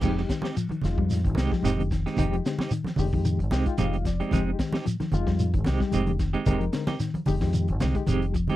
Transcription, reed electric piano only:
0.03 0.50 G#3 medium
0.03 0.51 D#4 medium
0.03 0.51 G4 medium
0.84 1.24 G#3 medium
0.84 1.24 D#4 medium
0.84 1.24 F4 medium
1.52 1.90 G#3 medium
1.52 1.90 D#4 medium
1.52 1.90 G4 medium
2.19 2.66 G#3 medium
2.19 2.65 D#4 medium
2.19 2.66 G4 medium
2.99 3.38 G#3 medium
2.99 3.38 D#4 medium
2.99 3.39 G4 medium
3.52 3.77 G5 medium
3.66 4.04 G#3 medium
3.66 4.04 D#4 medium
3.66 4.04 F4 medium
3.79 4.04 F5 medium
4.07 4.31 D5 medium
4.33 4.80 G#3 medium
4.33 4.80 D#4 medium
4.33 4.80 G4 medium
5.14 5.53 G#3 medium
5.14 5.53 D#4 medium
5.14 5.53 F4 loud
5.81 6.19 G#3 medium
5.81 6.19 D#4 medium
5.81 6.19 G4 medium
6.46 6.94 G#3 medium
6.46 6.94 D#4 medium
6.46 6.94 A#4 medium
7.27 7.67 G#3 medium
7.27 7.67 D#4 medium
7.27 7.67 G4 medium
7.95 8.33 G#3 medium
7.95 8.34 D#4 medium
7.95 8.34 G4 medium

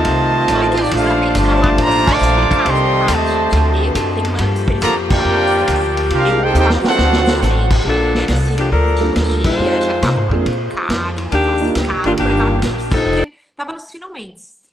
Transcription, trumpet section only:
0.00 0.78 F4 medium
0.00 0.78 C5 medium
0.00 0.78 D#5 medium
0.00 0.78 A5 loud
0.81 0.93 A#3 medium
0.81 0.93 D#4 medium
0.81 0.93 G4 medium
0.81 0.93 D5 medium
0.95 1.34 D4 medium
0.95 1.35 A4 medium
0.95 1.34 C5 medium
0.95 1.34 F5 medium
1.38 1.80 F4 medium
1.38 1.80 C5 medium
1.38 1.80 D5 medium
1.38 1.80 A5 loud
1.82 2.09 F4 loud
1.82 2.09 C5 loud
1.82 2.09 D5 loud
1.82 2.09 A#5 loud
2.11 2.67 C5 loud
2.11 2.67 F5 loud
2.11 2.67 A5 loud
2.11 2.67 D6 loud
2.69 3.11 A4 loud
2.69 3.10 D#5 loud
2.69 3.10 G5 loud
2.69 3.11 C6 loud
3.13 3.54 G4 medium
3.13 3.83 C5 medium
3.13 3.54 D#5 medium
3.13 3.83 A5 loud
4.82 4.95 F4 medium
4.82 4.95 A4 loud
4.82 4.95 D5 loud
4.82 4.96 A#5 loud
5.12 5.94 F4 loud
5.12 5.94 A#4 loud
5.12 5.94 D5 loud
5.12 5.94 G5 loud
6.13 6.40 D4 medium
6.13 6.40 G4 medium
6.13 6.39 A#4 medium
6.13 6.40 F5 loud
6.43 6.56 D#4 medium
6.43 6.56 A4 medium
6.43 6.56 C5 medium
6.43 6.56 G5 loud
6.58 6.71 D#4 loud
6.58 6.71 A4 medium
6.58 6.70 C5 loud
6.58 6.71 G5 loud
6.88 7.69 D4 medium
6.88 7.69 A4 medium
6.88 7.68 C5 medium
6.88 7.68 F#5 loud

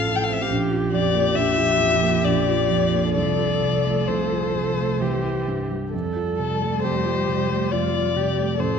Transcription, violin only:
0.00 0.17 F5 medium
0.16 0.25 G5 soft
0.24 0.34 F5 soft
0.33 0.44 E5 medium
0.42 0.50 F5 soft
0.93 1.37 D5 medium
1.36 2.25 E5 medium
2.24 3.14 D5 medium
3.15 4.09 D5 medium
4.07 5.47 C5 soft
6.38 6.80 A4 soft
6.83 7.73 C5 soft
7.71 8.62 D5 soft
8.60 8.79 C5 soft

